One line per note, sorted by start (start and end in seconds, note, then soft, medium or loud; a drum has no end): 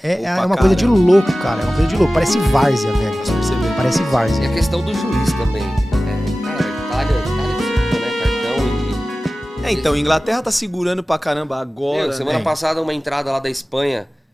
0.60 1.01 G#1 medium
0.60 1.66 F#3 loud
0.60 1.67 G#3 medium
0.60 1.67 B3 medium
0.60 1.68 C#4 loud
0.60 0.83 F#4 medium
0.60 1.93 F#4 medium
0.60 0.84 B4 medium
0.60 0.84 C#5 medium
0.60 1.93 F#5 medium
0.60 kick loud
0.60 closed hi-hat medium
0.60 low conga medium
0.80 snare soft
0.80 closed hi-hat soft
0.94 muted clean electric guitar stroke soft
0.94 closed hi-hat medium
0.94 muted conga soft
0.94 high conga medium
1.12 1.26 F#4 soft
1.12 1.27 B4 soft
1.12 1.28 D#5 soft
1.12 closed hi-hat soft
1.24 1.34 D4 medium
1.24 1.59 F#4 medium
1.24 1.59 B4 medium
1.24 closed hi-hat medium
1.29 1.91 D#4 medium
1.29 1.60 C#5 medium
1.29 snare loud
1.29 muted conga soft
1.46 muted fingered electric bass stroke soft
1.46 closed hi-hat soft
1.60 1.88 F#1 medium
1.60 muted clean electric guitar stroke soft
1.60 closed hi-hat medium
1.60 muted conga soft
1.79 muted clean electric guitar stroke soft
1.79 kick medium
1.79 closed hi-hat soft
1.90 1.99 E4 medium
1.94 2.21 F1 medium
1.94 2.31 F4 loud
1.94 3.25 G#4 medium
1.94 3.25 G#5 medium
1.94 muted clean electric guitar stroke soft
1.94 closed hi-hat medium
1.94 muted conga soft
1.94 high conga medium
1.94 low conga medium
2.11 muted clean electric guitar stroke soft
2.11 closed hi-hat soft
2.27 3.07 G#3 medium
2.27 3.08 A3 medium
2.27 3.08 C#4 medium
2.27 2.45 D#4 soft
2.27 3.09 D#4 medium
2.27 3.22 G#4 loud
2.27 2.44 A4 medium
2.27 2.43 C#5 medium
2.27 closed hi-hat medium
2.27 muted conga soft
2.27 high conga medium
2.44 2.58 A1 medium
2.44 2.59 D#4 soft
2.44 2.59 A4 medium
2.44 2.60 C#5 medium
2.44 kick medium
2.44 closed hi-hat medium
2.44 high conga medium
2.60 muted clean electric guitar stroke soft
2.60 snare loud
2.60 closed hi-hat medium
2.60 high conga medium
2.78 muted clean electric guitar stroke soft
2.94 3.12 D#4 soft
2.94 3.11 A4 soft
2.94 3.11 D#5 soft
2.94 kick medium
2.94 closed hi-hat medium
2.94 muted conga soft
2.94 high conga soft
3.11 3.26 D#4 soft
3.11 3.27 A4 soft
3.11 3.27 C#5 medium
3.11 closed hi-hat medium
3.22 3.30 G#4 medium
3.27 3.67 A#1 medium
3.27 4.07 G#3 medium
3.27 4.07 A#3 medium
3.27 4.08 C#4 medium
3.27 3.49 E4 medium
3.27 4.08 E4 loud
3.27 3.64 F#4 medium
3.27 3.50 G#4 medium
3.27 4.58 A#4 medium
3.27 3.50 C#5 medium
3.27 4.58 A#5 medium
3.27 closed hi-hat medium
3.27 muted conga soft
3.27 low conga medium
3.60 3.97 E4 medium
3.60 muted clean electric guitar stroke soft
3.60 closed hi-hat medium
3.60 muted conga soft
3.60 high conga medium
3.78 3.93 E4 soft
3.78 3.93 G#4 soft
3.78 3.94 C#5 soft
3.78 closed hi-hat soft
3.94 5.28 C#4 medium
3.94 4.25 E4 medium
3.94 4.25 G#4 medium
3.94 4.26 C#5 medium
3.94 snare medium
3.94 closed hi-hat medium
3.94 muted conga soft
4.12 muted fingered electric bass stroke soft
4.27 4.53 C#2 medium
4.27 4.61 G#3 medium
4.27 4.61 A#3 medium
4.27 4.62 C#4 medium
4.27 4.62 E4 medium
4.27 muted clean electric guitar stroke soft
4.27 closed hi-hat medium
4.27 muted conga soft
4.45 muted clean electric guitar stroke soft
4.45 closed hi-hat soft
4.59 4.87 D#2 medium
4.59 5.90 A4 medium
4.59 5.90 A5 medium
4.59 kick medium
4.59 closed hi-hat medium
4.59 high conga medium
4.59 low conga medium
4.79 muted clean electric guitar stroke soft
4.79 closed hi-hat soft
4.93 5.73 G3 medium
4.93 5.73 B3 medium
4.93 5.74 C#4 medium
4.93 5.12 D#4 soft
4.93 5.74 F#4 medium
4.93 5.12 G4 soft
4.93 5.11 C#5 medium
4.93 closed hi-hat medium
4.93 muted conga soft
4.93 high conga medium
5.12 5.90 B1 medium
5.12 5.26 D#4 soft
5.12 5.27 G4 soft
5.12 5.27 C#5 medium
5.12 closed hi-hat medium
5.12 high conga medium
5.27 5.49 D#4 medium
5.27 5.45 G4 medium
5.27 5.44 C#5 medium
5.27 snare loud
5.27 closed hi-hat medium
5.27 muted conga soft
5.27 high conga medium
5.45 muted clean electric guitar stroke soft
5.45 kick medium
5.45 closed hi-hat soft
5.60 5.78 D#4 medium
5.60 5.78 G4 medium
5.60 5.78 D#5 medium
5.60 closed hi-hat medium
5.60 muted conga soft
5.60 high conga soft
5.78 muted clean electric guitar stroke soft
5.78 kick medium
5.78 closed hi-hat medium
5.92 6.32 G#1 medium
5.92 6.98 G#3 loud
5.92 11.20 B3 medium
5.92 6.98 B3 loud
5.92 6.99 C#4 loud
5.92 6.15 F#4 medium
5.92 6.99 F#4 loud
5.92 6.15 B4 medium
5.92 6.16 C#5 medium
5.92 11.20 B5 medium
5.92 kick loud
5.92 closed hi-hat medium
5.92 muted conga soft
5.92 low conga medium
6.26 muted clean electric guitar stroke soft
6.26 closed hi-hat medium
6.26 high conga medium
6.43 6.58 F#4 soft
6.43 6.59 B4 medium
6.43 6.59 D#5 medium
6.43 closed hi-hat soft
6.58 7.28 D#4 medium
6.58 6.90 F#4 medium
6.58 6.91 B4 medium
6.58 6.91 C#5 medium
6.58 snare loud
6.58 closed hi-hat medium
6.58 muted conga soft
6.77 muted fingered electric bass stroke soft
6.77 closed hi-hat soft
6.92 7.19 G#1 medium
6.92 muted clean electric guitar stroke soft
6.92 closed hi-hat medium
6.92 muted conga soft
7.10 kick medium
7.10 closed hi-hat soft
7.25 7.51 F#1 medium
7.25 7.61 F#4 loud
7.25 muted clean electric guitar stroke soft
7.25 closed hi-hat medium
7.25 muted conga soft
7.25 high conga medium
7.25 low conga medium
7.43 muted clean electric guitar stroke soft
7.57 8.38 A#3 medium
7.57 8.38 B3 medium
7.57 8.38 C#4 medium
7.57 7.76 F#4 soft
7.57 8.39 G#4 medium
7.57 8.61 A#4 loud
7.57 7.76 B4 soft
7.57 7.76 C#5 medium
7.57 closed hi-hat medium
7.57 muted conga soft
7.57 high conga medium
7.76 7.89 A#1 medium
7.76 7.90 F#4 soft
7.76 7.91 B4 medium
7.76 7.92 C#5 medium
7.76 kick medium
7.76 closed hi-hat medium
7.76 high conga medium
7.91 muted clean electric guitar stroke soft
7.91 snare medium
7.91 closed hi-hat medium
7.91 muted conga soft
7.91 high conga medium
8.10 muted clean electric guitar stroke soft
8.10 closed hi-hat soft
8.24 8.43 F#4 soft
8.24 8.42 B4 medium
8.24 8.42 D#5 medium
8.24 kick medium
8.24 closed hi-hat medium
8.24 muted conga soft
8.24 high conga soft
8.43 8.56 F#4 soft
8.43 8.58 C#5 medium
8.43 closed hi-hat medium
8.56 8.97 G#1 medium
8.56 9.37 A#3 medium
8.56 9.37 B3 medium
8.56 9.38 C#4 medium
8.56 8.80 F#4 medium
8.56 9.38 F#4 loud
8.56 8.94 G#4 medium
8.56 8.80 B4 medium
8.56 8.81 C#5 medium
8.56 closed hi-hat medium
8.56 low conga medium
8.78 snare soft
8.91 9.26 F#4 medium
8.91 muted clean electric guitar stroke soft
8.91 closed hi-hat medium
8.91 muted conga soft
8.91 high conga medium
9.09 9.22 F#4 soft
9.09 9.23 B4 soft
9.09 9.24 C#5 medium
9.09 closed hi-hat soft
9.24 9.55 F#4 medium
9.24 10.54 G#4 medium
9.24 9.55 B4 medium
9.24 9.56 C#5 medium
9.24 snare loud
9.24 closed hi-hat medium
9.24 muted conga soft
9.42 muted fingered electric bass stroke soft
9.42 closed hi-hat soft
9.56 9.83 B1 medium
9.56 10.11 A#3 medium
9.56 10.11 B3 medium
9.56 10.11 C#4 medium
9.56 10.12 F#4 medium
9.56 muted clean electric guitar stroke soft
9.56 open hi-hat soft
9.56 muted conga soft
9.75 muted clean electric guitar stroke soft
9.75 closed hi-hat soft
9.90 10.16 C#2 medium
9.90 muted clean electric guitar stroke soft
9.90 kick medium
9.90 snare medium
9.90 muted conga soft
9.90 high conga medium
9.90 low conga medium
10.08 muted clean electric guitar stroke soft
10.08 snare medium
10.23 11.04 A#3 medium
10.23 11.04 B3 medium
10.23 11.04 C#4 medium
10.23 10.41 F#4 soft
10.23 11.05 G#4 medium
10.23 10.41 B4 soft
10.23 10.40 C#5 medium
10.23 muted conga soft
10.23 high conga medium
10.41 10.54 A#1 medium
10.41 10.56 F#4 soft
10.41 10.56 B4 soft
10.41 10.57 C#5 medium
10.41 high tom medium
10.41 high conga medium
10.57 10.79 F#4 medium
10.57 10.75 B4 medium
10.57 10.74 C#5 medium
10.57 high conga medium
10.75 10.87 B1 medium
10.75 muted clean electric guitar stroke soft
10.90 11.04 A#1 medium
10.90 11.08 F#4 soft
10.90 11.08 B4 soft
10.90 11.07 D#5 soft
10.90 floor tom medium
10.90 high conga soft
10.90 low conga medium
11.08 11.20 A1 medium
11.08 floor tom medium